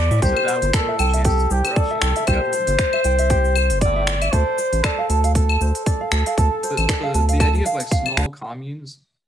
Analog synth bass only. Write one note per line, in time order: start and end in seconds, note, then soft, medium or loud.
0.00 0.10 E2 medium
0.11 0.20 A2 loud
0.22 0.34 C2 loud
0.62 0.71 G1 loud
0.99 1.47 C2 medium
1.51 1.62 C2 medium
2.02 2.13 C2 medium
2.28 2.39 C2 loud
2.67 2.76 G1 loud
3.05 3.72 C2 medium
3.70 4.29 G1 medium
4.33 4.44 D2 loud
4.73 4.81 A1 loud
5.09 5.57 D2 medium
5.61 5.72 D2 medium
6.12 6.23 D2 medium
6.38 6.49 D2 loud
6.78 6.87 A1 loud
7.14 7.62 D2 medium
8.17 8.26 D2 loud